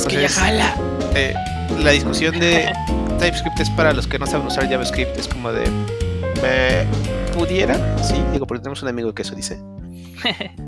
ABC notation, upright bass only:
X:1
M:3/4
L:1/8
Q:"Swing" 1/4=172
K:Bbm
V:1 name="Upright bass" clef=bass
D,,2 E,,2 F,,2 | G,,2 _F,,2 E,,2 | F,,2 E,,2 (3C,, =A,,, F,,, | B,,,2 A,,,2 B,,,2 |
D,,2 C,,2 z2 | B,,2 A,, z F,,2 | B,,,2 A,,,2 G,,,2 | F,,,2 A,,,2 B,,,2 |]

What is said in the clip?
Es a que hacer ya jala. eh, la discusión de TypeScript es para los que no saben usar JavaScript. Es como de. Eh, pudiera, sí, digo, porque tenemos un amigo que eso dice.